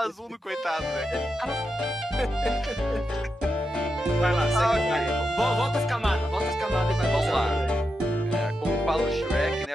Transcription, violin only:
0.50 C5
0.69 D5
1.02 E5
1.49 G5
1.67 F5
1.83 G5
2.02 F5
2.12 G5
2.32 F5
2.66 D5
2.79 C#5
3.63 A4
3.98 C5
4.33 D5
4.65 E5
4.97 F5
6.30 A4
6.61 C5
6.90 D5
7.03 E5
7.23 F5
8.90 A#4
9.22 C5
9.53 D5

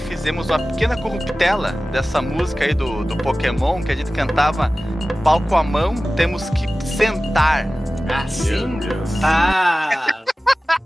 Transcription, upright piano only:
Already playing: D4
0.50 C4
1.35 E4
2.43 A4
2.48 C5
2.53 D5
3.26 A4
4.33 E4
5.83 D4
8.39 E4
9.36 D4

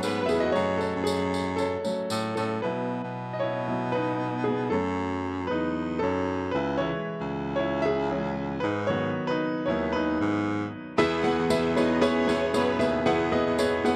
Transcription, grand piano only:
Already playing: F#3 A3 C#4 F#4 A4 B4 C#5 F#5
0.26 G#4 E5
0.40 F#4 D#5
0.52 F#3 A3 C#4 F#4 C#5
0.77 C#4 A4
1.04 C#4 G#4
1.56 C#4 A4
1.84 F#3 A3 C#4
2.36 C#4 A4
2.62 F#3 B3 E4 B4
3.33 D#5
3.40 E4 C#5
3.68 F#3 B3 E4
3.92 D#4 B4
4.44 B3 G#4
4.70 F#3 A3 C#4 A4
5.47 D#4 B4
5.99 C#4 A4
6.51 E4 B4
6.77 E3 G#3 C#4 C#5
6.82 E4
7.56 E4 C#5
7.82 G#4 E5
8.10 E3 G#3 C#4
8.60 D#4 B4
8.87 D#3 F#3 B3 F#4 C#5
9.27 D#4 B4
9.66 D#3 F#3 B3 E4 C#5
9.93 D#4 B4
10.98 E3 B3 E4 G#4 B4 E5
11.24 B3 E4 G#4 B4 F#5
11.50 B3 E4 G#4 B4 E5
11.76 B3 E4 G#4 B4 C#5
12.01 B3 E4 G#4 B4 C#5
12.27 B3 E4 G#4 B4 C#5
12.54 B3 E4 G#4 B4 C#5
12.79 B3 E4 G#4 B4 E5
13.06 E3 B3 E4 G#4 B4 F#5
13.32 B3 E4 G#4 B4 D#5
13.58 B3 E4 G#4 B4 C#5
13.84 B3 E4 G#4 B4 F#5

